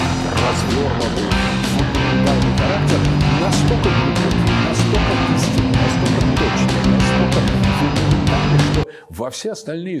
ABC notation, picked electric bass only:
X:1
M:4/4
L:1/8
Q:1/4=190
K:Flyd
V:1 name="Picked electric bass" clef=bass
F,,,2 F,,, F,,, F,,, F,,, F,,, B,,, | C,,2 C,, C,, C,,2 C,,2 | G,,, G,,, G,,,2 G,,, G,,, G,,, G,,, | _B,,,2 B,,, B,,, B,,,2 B,,, A,,, |
A,,, A,,, A,,,2 A,,, A,,, A,,, D,, | C,,2 C,, C,, C,,2 A,,,2 | G,,, G,,, G,,,2 G,,, G,,, G,,, G,,, |]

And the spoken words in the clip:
развернутый, фундаментальный характер, настолько глубокий, настолько истинный, настолько точный, настолько фундаментальный, что во все остальные